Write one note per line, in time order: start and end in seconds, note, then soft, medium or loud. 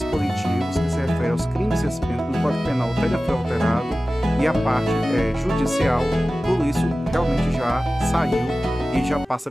0.00 0.10 B2 medium
0.00 0.13 D#4 medium
0.00 0.42 D#4 medium
0.00 0.12 F#4 medium
0.00 0.26 A4 medium
0.00 0.84 A4 medium
0.00 0.14 E5 medium
0.13 0.58 F#2 medium
0.13 0.43 G#2 medium
0.13 0.43 F#4 medium
0.13 0.63 F#5 loud
0.30 0.73 A4 medium
0.44 0.75 F#2 medium
0.44 0.54 B3 medium
0.44 0.54 F#4 medium
0.44 0.76 F#4 medium
0.44 0.54 D#5 medium
0.44 0.54 B5 medium
0.61 1.55 B3 medium
0.61 1.08 E5 medium
0.75 1.21 E2 loud
0.75 1.36 E2 loud
0.75 0.91 E4 medium
0.75 1.83 G#4 medium
0.93 1.23 E4 medium
1.07 1.23 E3 medium
1.07 1.52 E3 medium
1.07 1.23 G#3 medium
1.07 1.17 B3 medium
1.07 1.24 B3 medium
1.07 1.17 E4 medium
1.07 1.22 E4 medium
1.07 1.17 B4 medium
1.07 1.17 G#5 medium
1.24 1.39 B3 soft
1.24 1.38 E4 medium
1.39 1.84 B1 medium
1.39 1.99 B2 loud
1.39 1.69 E4 medium
1.56 1.99 B3 medium
1.70 1.86 E3 medium
1.70 1.87 G#3 medium
1.70 1.80 B3 medium
1.70 1.87 B3 medium
1.70 1.86 E4 medium
1.70 1.80 E4 medium
1.70 1.86 E4 medium
1.70 1.80 B4 medium
1.70 1.81 G#5 medium
1.87 2.02 B3 soft
1.87 2.02 E4 medium
2.02 2.47 E2 loud
2.02 2.63 E2 medium
2.02 2.65 B3 medium
2.02 4.62 F#4 medium
2.19 2.34 E4 medium
2.33 2.64 E3 medium
2.33 2.64 G#3 medium
2.33 2.43 B3 medium
2.33 2.64 B3 medium
2.33 2.43 E4 medium
2.33 2.50 E4 medium
2.33 2.65 E4 loud
2.33 2.43 B4 loud
2.33 2.49 F#5 medium
2.33 2.43 G#5 loud
2.49 2.82 E4 medium
2.49 2.66 D#5 medium
2.65 3.10 B1 medium
2.65 3.25 B2 medium
2.65 3.10 B3 medium
2.65 3.14 E5 medium
2.82 2.97 E4 medium
2.96 3.12 E3 medium
2.96 3.13 G#3 medium
2.96 3.06 B3 medium
2.96 3.13 B3 medium
2.96 3.06 E4 medium
2.96 3.13 E4 soft
2.96 3.12 E4 medium
2.96 3.06 B4 medium
2.96 3.06 G#5 medium
3.12 3.28 B3 soft
3.12 3.28 E4 medium
3.12 3.60 E4 medium
3.12 3.30 C#5 medium
3.28 3.73 E2 loud
3.28 3.88 E2 medium
3.28 3.73 B3 medium
3.28 3.44 B4 medium
3.45 4.85 E3 medium
3.45 3.62 A4 medium
3.59 3.76 E3 medium
3.59 3.76 G#3 medium
3.59 3.69 B3 medium
3.59 3.76 B3 medium
3.59 3.69 E4 medium
3.59 3.91 E4 medium
3.59 3.75 E4 medium
3.59 3.76 G#4 medium
3.59 3.69 B4 loud
3.59 3.70 G#5 loud
3.76 4.20 B3 medium
3.76 3.92 B3 soft
3.76 3.91 E4 medium
3.76 3.93 F#4 medium
3.91 4.36 B1 medium
3.91 4.52 B2 loud
3.91 4.07 E4 medium
3.91 4.07 G#4 medium
4.08 4.39 E4 medium
4.08 4.24 A4 medium
4.22 4.39 E3 medium
4.22 4.39 G#3 medium
4.22 4.32 B3 medium
4.22 4.54 B3 medium
4.22 4.39 B3 medium
4.22 4.32 E4 medium
4.22 4.38 E4 medium
4.22 4.41 B4 medium
4.22 4.33 B4 medium
4.22 4.33 G#5 medium
4.39 4.55 B3 soft
4.39 4.54 E4 medium
4.39 4.86 E4 medium
4.39 4.56 C5 medium
4.54 4.99 A1 loud
4.54 5.15 A2 loud
4.54 4.99 A3 medium
4.54 5.84 E4 medium
4.54 4.70 C#5 medium
4.71 5.15 C#4 medium
4.71 4.89 E5 medium
4.86 5.02 E3 medium
4.86 4.95 A3 medium
4.86 5.02 A3 medium
4.86 5.02 C#4 loud
4.86 5.17 E4 medium
4.86 4.96 E4 medium
4.86 5.01 E4 medium
4.86 4.96 C#5 medium
4.86 5.05 F#5 loud
4.86 4.96 A5 medium
5.02 5.18 C#4 medium
5.02 5.17 E4 medium
5.02 5.46 A4 medium
5.02 5.20 D#5 loud
5.17 5.62 E1 medium
5.17 5.78 E2 medium
5.17 5.65 E4 medium
5.17 5.34 C#5 medium
5.34 5.78 C#4 medium
5.34 5.51 E4 medium
5.49 5.65 E3 medium
5.49 5.58 A3 medium
5.49 5.80 A3 medium
5.49 5.65 A3 medium
5.49 5.65 C#4 medium
5.49 5.59 E4 medium
5.49 5.64 E4 medium
5.49 5.65 A4 medium
5.49 5.59 C#5 loud
5.49 5.59 A5 medium
5.65 5.81 C#4 soft
5.65 5.80 E4 medium
5.65 6.12 E4 medium
5.65 5.83 C#5 loud
5.80 6.25 E1 medium
5.80 6.41 E2 medium
5.80 6.28 B3 medium
5.80 8.40 G#4 medium
5.80 5.97 B4 loud
5.97 6.41 E3 medium
5.97 6.14 A4 medium
6.12 6.28 E3 medium
6.12 6.28 G#3 medium
6.12 6.21 B3 medium
6.12 6.28 B3 medium
6.12 6.21 E4 medium
6.12 6.43 E4 medium
6.12 6.27 E4 loud
6.12 6.29 G#4 medium
6.12 6.22 B4 medium
6.12 6.22 G#5 medium
6.28 6.75 B3 medium
6.28 6.44 B3 soft
6.28 6.43 E4 medium
6.28 6.43 F#4 medium
6.43 6.88 B1 medium
6.43 7.04 B2 medium
6.43 6.59 E4 medium
6.43 6.54 G#4 medium
6.60 6.90 E4 medium
6.75 6.91 E3 medium
6.75 6.91 G#3 medium
6.75 6.84 B3 medium
6.75 7.06 B3 medium
6.75 6.91 B3 medium
6.75 6.84 E4 medium
6.75 6.90 E4 medium
6.75 6.85 B4 loud
6.75 6.85 G#5 medium
6.91 7.07 B3 medium
6.91 7.06 E4 medium
6.91 7.21 E4 medium
7.06 7.51 E1 loud
7.06 7.67 E2 medium
7.06 7.13 A3 medium
7.13 7.37 B3 medium
7.23 7.53 E4 medium
7.23 7.40 E5 medium
7.37 7.53 E3 medium
7.37 7.54 G#3 medium
7.37 7.47 B3 medium
7.37 8.17 B3 medium
7.37 7.54 B3 medium
7.37 7.47 E4 medium
7.37 7.52 E4 loud
7.37 7.47 B4 medium
7.37 7.54 D5 medium
7.37 7.48 G#5 loud
7.54 7.69 B3 soft
7.54 7.69 E4 medium
7.54 7.68 E4 medium
7.54 7.71 E5 medium
7.69 8.14 B1 medium
7.69 8.30 B2 medium
7.69 8.00 E4 medium
7.69 8.19 G5 loud
7.86 8.29 E3 medium
8.00 8.31 E3 medium
8.00 8.31 G#3 medium
8.00 8.10 B3 medium
8.00 8.31 B3 medium
8.00 8.10 E4 loud
8.00 8.33 E4 medium
8.00 8.31 E4 medium
8.00 8.10 B4 medium
8.00 8.11 G#5 loud
8.17 8.32 B3 medium
8.17 8.48 F#5 loud
8.32 8.77 B1 medium
8.32 8.92 B2 medium
8.32 8.64 B3 medium
8.32 9.25 A4 loud
8.48 8.93 F#4 medium
8.48 8.65 E5 medium
8.63 8.79 F#3 medium
8.63 8.73 B3 medium
8.63 8.80 B3 medium
8.63 9.25 B3 medium
8.63 8.80 D#4 loud
8.63 8.73 F#4 medium
8.63 8.78 F#4 medium
8.63 8.82 D#5 medium
8.63 8.73 D#5 medium
8.63 8.73 B5 medium
8.79 9.24 D#4 medium
8.79 8.95 D#4 medium
8.79 8.94 F#4 medium
8.79 8.97 E5 medium
8.95 9.25 F#1 medium
8.95 9.25 F#2 medium
8.95 9.25 F#4 medium
8.95 9.25 F#5 medium
9.11 9.25 F#3 medium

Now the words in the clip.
dispositivos que se refere aos crimes e as penas, o Código Penal até já foi alterado, e a parte é, judicial, tudo isso realmente já saiu e já passa